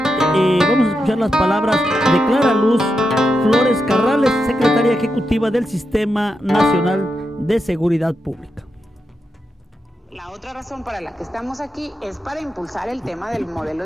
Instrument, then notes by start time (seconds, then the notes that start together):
koto
Already playing: A3 C4
0.05 D4
0.20 D#3 D#4
0.60 D4
1.05 C4
1.33 D#4
1.72 D4
1.84 D5 D#5
1.90 A4 C5
1.95 G4
2.01 D4 D#4
2.06 C4
2.42 A3
2.80 G3
2.98 A3
3.11 C3
3.17 C4
3.53 D4
3.91 A3
4.26 C4
4.61 D3 D4
6.49 D3
6.54 A3
6.59 D4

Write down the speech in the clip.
eh, eh, vamos a escuchar las palabras de Clara Luz Flores Carrales, secretaria ejecutiva del Sistema Nacional de Seguridad Pública. La otra razón para la que estamos aquí es para impulsar el tema del modelo